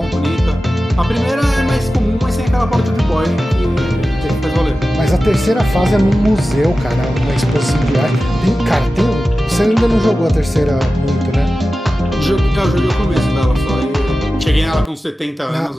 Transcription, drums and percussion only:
0.12 open hi-hat loud
0.25 snare soft
0.25 closed hi-hat soft
0.38 kick loud
0.38 closed hi-hat medium
0.51 closed hi-hat soft
0.64 snare medium
0.64 open hi-hat medium
0.64 high conga medium
0.77 closed hi-hat medium
0.90 kick loud
0.90 snare medium
0.90 closed hi-hat medium
1.03 closed hi-hat soft
1.03 high conga medium
1.16 open hi-hat loud
1.29 closed hi-hat medium
1.42 kick loud
1.42 closed hi-hat medium
1.56 closed hi-hat soft
1.69 snare medium
1.69 open hi-hat medium
1.69 high conga medium
1.82 closed hi-hat medium
1.95 kick loud
1.95 snare medium
1.95 closed hi-hat medium
2.21 kick medium
2.21 open hi-hat loud
2.34 closed hi-hat medium
2.47 kick loud
2.47 closed hi-hat medium
2.60 closed hi-hat soft
2.73 snare medium
2.73 open hi-hat medium
2.73 high conga medium
2.86 closed hi-hat medium
2.99 kick loud
2.99 snare medium
2.99 closed hi-hat medium
3.12 closed hi-hat soft
3.25 open hi-hat loud
3.38 snare medium
3.38 closed hi-hat medium
3.51 kick loud
3.51 closed hi-hat medium
3.64 closed hi-hat soft
3.77 snare medium
3.77 open hi-hat medium
3.91 closed hi-hat medium
3.91 high conga medium
4.03 kick loud
4.03 snare medium
4.03 closed hi-hat medium
4.29 snare medium
4.29 open hi-hat loud
4.43 closed hi-hat soft
4.56 kick loud
4.56 snare medium
4.56 closed hi-hat medium
4.69 closed hi-hat soft
4.82 snare medium
4.82 open hi-hat medium
4.82 high conga medium
4.95 closed hi-hat medium
5.08 kick loud
5.08 snare medium
5.08 closed hi-hat medium
5.21 closed hi-hat soft
5.21 high conga medium
5.34 snare medium
5.34 open hi-hat loud
5.47 closed hi-hat medium
5.60 kick loud
5.60 snare medium
5.60 closed hi-hat medium
5.73 closed hi-hat soft
5.86 snare medium
5.86 open hi-hat medium
5.86 high conga medium
5.99 closed hi-hat soft
6.12 kick loud
6.12 snare medium
6.12 closed hi-hat medium
6.25 snare medium
6.38 kick medium
6.38 snare loud
6.38 open hi-hat loud
6.51 snare medium
6.51 closed hi-hat soft
6.64 kick loud
6.64 snare loud
6.64 closed hi-hat medium
6.78 snare medium
6.78 closed hi-hat soft
6.91 snare medium
6.91 open hi-hat medium
6.91 high conga medium
7.04 snare medium
7.04 closed hi-hat medium
7.16 kick loud
7.16 snare loud
7.16 closed hi-hat medium
7.23 snare medium
7.30 snare medium
7.30 closed hi-hat soft
7.36 snare medium
7.43 snare loud
7.43 open hi-hat loud
7.49 snare medium
7.56 snare medium
7.56 closed hi-hat medium
7.62 snare medium
7.69 kick loud
7.69 snare loud
7.69 closed hi-hat medium
7.75 snare medium
7.82 snare medium
7.82 closed hi-hat soft
7.88 snare medium
7.95 snare loud
7.95 open hi-hat medium
8.01 snare loud
8.08 snare loud
8.08 closed hi-hat soft
8.08 high conga medium
8.14 snare loud
8.21 kick loud
8.21 closed hi-hat loud
8.21 crash loud
8.34 closed hi-hat soft
8.47 open hi-hat loud
8.47 high conga medium
8.60 closed hi-hat soft
8.73 kick loud
8.73 clap loud
8.73 closed hi-hat loud
8.86 closed hi-hat soft
8.99 clap medium
8.99 open hi-hat medium
8.99 high conga medium
9.12 closed hi-hat soft
9.25 kick loud
9.25 closed hi-hat loud
9.38 closed hi-hat soft
9.51 open hi-hat loud
9.64 closed hi-hat soft
9.77 kick loud
9.77 clap loud
9.77 closed hi-hat loud
9.90 clap soft
9.90 closed hi-hat soft
10.04 open hi-hat medium
10.30 kick loud
10.30 closed hi-hat medium
10.43 closed hi-hat soft
10.56 kick medium
10.56 open hi-hat loud
10.56 high conga medium
10.69 closed hi-hat soft
10.82 kick loud
10.82 clap loud
10.82 closed hi-hat medium
10.95 closed hi-hat soft
11.08 open hi-hat medium
11.21 closed hi-hat soft
11.34 kick loud
11.34 closed hi-hat medium
11.47 closed hi-hat soft
11.60 open hi-hat loud
11.73 closed hi-hat soft
11.86 kick loud
11.86 clap loud
11.86 closed hi-hat medium
11.99 closed hi-hat soft
12.12 open hi-hat medium
12.38 kick loud
12.38 closed hi-hat medium
12.52 closed hi-hat soft
12.64 open hi-hat loud
12.64 high conga medium
12.78 closed hi-hat soft
12.90 kick loud
12.90 clap loud
12.90 closed hi-hat loud
13.04 closed hi-hat soft
13.17 clap medium
13.17 open hi-hat medium
13.17 high conga medium
13.30 closed hi-hat soft
13.43 kick loud
13.43 closed hi-hat medium
13.56 closed hi-hat soft
13.69 open hi-hat loud
13.82 closed hi-hat soft
13.95 kick loud
13.95 clap loud
13.95 closed hi-hat medium
14.08 clap soft
14.08 closed hi-hat soft
14.21 open hi-hat medium
14.47 kick loud
14.47 closed hi-hat medium
14.60 closed hi-hat soft
14.73 kick medium
14.73 open hi-hat loud
14.73 high conga medium

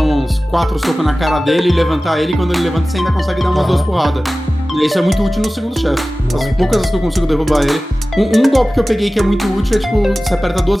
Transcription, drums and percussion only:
0.84 clap loud
1.59 cross-stick loud
2.55 clap loud
4.05 cross-stick medium
4.26 clap loud
5.12 closed hi-hat medium
5.44 closed hi-hat medium
5.76 closed hi-hat medium
5.98 clap loud
5.98 closed hi-hat medium
6.30 closed hi-hat medium
6.73 closed hi-hat medium
6.84 closed hi-hat medium
7.15 closed hi-hat medium
7.48 closed hi-hat medium
7.55 closed hi-hat medium
7.62 closed hi-hat soft
7.69 clap loud
7.69 closed hi-hat medium
8.02 closed hi-hat medium
8.34 closed hi-hat medium
8.44 cross-stick loud
8.44 closed hi-hat medium
8.55 closed hi-hat medium
8.87 closed hi-hat medium
9.19 closed hi-hat medium
9.41 clap loud
9.41 closed hi-hat medium
9.73 closed hi-hat medium
10.16 closed hi-hat medium
10.26 closed hi-hat medium
10.58 closed hi-hat medium

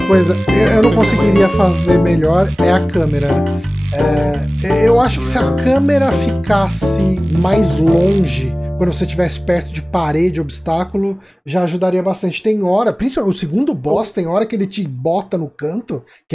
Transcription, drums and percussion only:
0.13 cowbell medium
0.13 high conga soft
0.13 long guiro medium
0.48 cowbell medium
0.48 high conga medium
0.48 low timbale medium
0.48 short guiro medium
0.65 high conga medium
0.65 short guiro medium
0.83 cowbell loud
0.83 high timbale medium
0.83 long guiro medium
1.00 high conga soft
1.00 high timbale loud
1.18 cowbell medium
1.18 high conga medium
1.18 short guiro medium
1.35 high conga medium
1.35 high timbale medium
1.35 short guiro medium
1.53 cowbell medium
1.53 high conga soft
1.53 long guiro medium
1.88 cowbell medium
1.88 high conga medium
1.88 low conga medium
1.88 low timbale medium
1.88 short guiro medium
2.06 low timbale medium
2.06 short guiro medium
2.24 high timbale medium
2.24 long guiro medium
2.42 high conga soft
2.59 high conga medium
2.59 high timbale medium
2.59 short guiro medium
2.76 high timbale medium
2.76 short guiro medium
2.94 high conga soft
2.94 high timbale medium
2.94 long guiro medium
3.29 high conga medium
3.29 high timbale medium
3.29 short guiro medium
3.46 high timbale medium
3.46 short guiro medium
3.64 high timbale medium
3.64 long guiro medium
3.82 high conga soft
3.99 high conga medium
3.99 high timbale medium
3.99 short guiro medium
4.17 high conga medium
4.17 high timbale medium
4.17 short guiro medium
4.34 high conga soft
4.34 high timbale medium
4.34 long guiro medium
4.70 high conga medium
4.70 high timbale medium
4.70 short guiro medium
4.87 high timbale medium
4.87 short guiro medium
5.04 high timbale medium
5.04 long guiro medium
5.23 high conga soft
5.40 high conga medium
5.40 high timbale medium
5.40 short guiro medium
5.58 high timbale medium
5.58 short guiro medium
5.75 high conga soft
5.75 high timbale medium
5.75 long guiro medium
6.11 high conga medium
6.11 high timbale medium
6.11 low timbale medium
6.11 short guiro medium
6.28 high timbale medium
6.28 short guiro medium
6.46 high conga medium
6.46 high timbale medium
6.46 long guiro medium
6.81 high conga medium
6.81 high timbale medium
6.81 short guiro medium
6.99 low conga medium
6.99 short guiro medium
7.17 low timbale medium
7.17 long guiro medium
7.35 low conga medium
7.35 low timbale medium
7.52 low conga medium
7.52 low timbale medium
7.52 short guiro medium
7.70 low conga medium
7.70 low timbale medium
7.70 short guiro medium
7.87 low conga medium
7.87 low timbale medium
7.87 long guiro medium

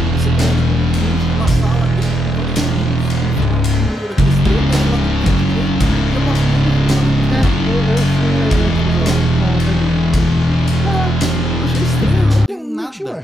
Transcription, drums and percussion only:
0.39 snare loud
0.39 ride medium
0.94 ride medium
1.47 kick loud
1.47 ride medium
2.02 ride medium
2.56 snare loud
2.56 ride medium
3.10 ride medium
3.64 ride medium
4.18 kick loud
4.18 ride medium
4.45 kick loud
4.72 snare loud
4.72 ride medium
5.26 kick loud
5.26 ride medium
5.80 kick loud
5.80 ride medium
6.35 ride medium
6.89 snare loud
6.89 ride medium
7.43 kick loud
7.43 ride medium
7.97 ride medium
8.51 kick loud
8.51 ride medium
9.06 snare loud
9.06 ride medium
9.60 ride medium
10.14 kick loud
10.14 ride medium
10.68 ride medium
11.21 snare loud
11.21 ride loud
11.75 ride medium
12.30 snare medium

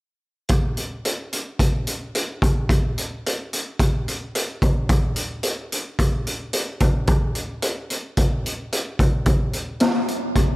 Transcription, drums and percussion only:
0.49 kick medium
0.49 closed hi-hat medium
0.77 closed hi-hat medium
1.05 closed hi-hat medium
1.33 closed hi-hat medium
1.59 kick medium
1.59 closed hi-hat medium
1.87 closed hi-hat medium
2.15 closed hi-hat medium
2.42 kick medium
2.42 closed hi-hat medium
2.69 kick medium
2.69 closed hi-hat medium
2.98 closed hi-hat medium
3.26 closed hi-hat medium
3.53 closed hi-hat medium
3.79 kick medium
3.79 closed hi-hat medium
4.08 closed hi-hat soft
4.35 closed hi-hat medium
4.62 kick medium
4.62 closed hi-hat medium
4.89 kick medium
4.89 closed hi-hat medium
5.16 closed hi-hat medium
5.43 closed hi-hat medium
5.72 closed hi-hat medium
5.99 kick medium
5.99 closed hi-hat medium
6.27 closed hi-hat medium
6.53 closed hi-hat medium
6.80 kick medium
6.80 closed hi-hat medium
7.07 kick medium
7.07 closed hi-hat medium
7.35 closed hi-hat medium
7.62 closed hi-hat medium
7.90 closed hi-hat medium
8.17 kick medium
8.17 closed hi-hat medium
8.46 closed hi-hat medium
8.72 closed hi-hat medium
8.99 kick medium
8.99 closed hi-hat medium
9.26 kick medium
9.26 closed hi-hat medium
9.53 closed hi-hat medium
9.80 snare medium
9.80 closed hi-hat medium
10.08 closed hi-hat medium
10.36 kick medium
10.36 closed hi-hat medium

